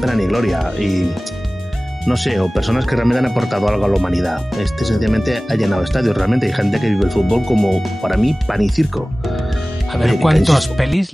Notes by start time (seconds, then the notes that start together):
Already playing: G#3 C#4 E4 F#4 A#4
0.06 F#1 C#5, snare
0.19 G#1
0.34 snare
0.47 A#1, snare
0.61 G#3 D#4 E4 F#4 A#4 D#5, kick, crash
0.75 closed hi-hat
0.89 closed hi-hat
1.03 F#2, closed hi-hat
1.17 D#5, snare
1.31 F#1, snare, closed hi-hat
1.45 F#2, kick, closed hi-hat
1.59 closed hi-hat
1.73 C#2 F#5, kick, closed hi-hat
1.88 closed hi-hat
2.00 E2, closed hi-hat
2.15 snare, closed hi-hat
2.28 F#2 G#5, snare
2.43 closed hi-hat
2.56 G#1 G#3 D#4 E4 F#4 A#4, kick, open hi-hat
2.70 F#1, closed hi-hat
2.84 B1 B3 D#4 F#4 A#4 C#5 A#5, kick, closed hi-hat
3.12 F#5, closed hi-hat
3.26 B2, closed hi-hat
3.40 snare
3.54 snare, closed hi-hat
3.68 B1 D#5, kick, closed hi-hat
3.82 closed hi-hat
3.96 D#5, kick, closed hi-hat
4.09 C#2
4.24 closed hi-hat
4.37 B1, closed hi-hat
4.52 C#5, snare
4.65 D#2, kick
4.79 C#2 B3 D#4 F#4 A#4 C#5, open hi-hat
4.93 D#2, closed hi-hat
5.07 D2 C4 D4 F#4 A4 D5, kick, closed hi-hat
5.21 closed hi-hat
5.35 closed hi-hat
5.49 D3, closed hi-hat
5.58 C#5
5.63 D5, snare
5.77 D2
5.91 D3, kick, closed hi-hat
6.05 closed hi-hat
6.19 A2 F#5, kick, closed hi-hat
6.46 C3, closed hi-hat
6.61 snare, closed hi-hat
6.74 D3 G#5, snare
7.02 F#1 A#3 E4 F#4 G#4 D#5 F#5, kick, open hi-hat
7.16 C#2, closed hi-hat
7.29 F#1, closed hi-hat
7.44 closed hi-hat
7.58 closed hi-hat
7.71 F#2, closed hi-hat
7.85 snare
7.99 closed hi-hat
8.13 F#1, kick, open hi-hat
8.28 closed hi-hat
8.41 kick, closed hi-hat
8.55 G#1, closed hi-hat
8.69 kick, closed hi-hat
8.83 F#1, closed hi-hat
8.97 high tom
9.11 A#1
9.24 A#1 A#3 E4 F#4 G#4 D#5, mid tom
9.39 B1, floor tom
9.52 E1 B3 E4 F#4 G#4 D#5, kick, crash
9.80 F#5, kick, closed hi-hat
9.95 E2
10.08 B3 E4 F#4 G#4 D#5, snare, closed hi-hat
10.23 E1
10.36 E2 E5, kick, closed hi-hat
10.64 B1 D#5, closed hi-hat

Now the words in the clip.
pena ni gloria y no sé, o personas que realmente han aportado algo a la humanidad. Este sencillamente ha llenado estadios, realmente hay gente que vive el fútbol como, para mí, pan y circo. A ver, ¿cuántas pelis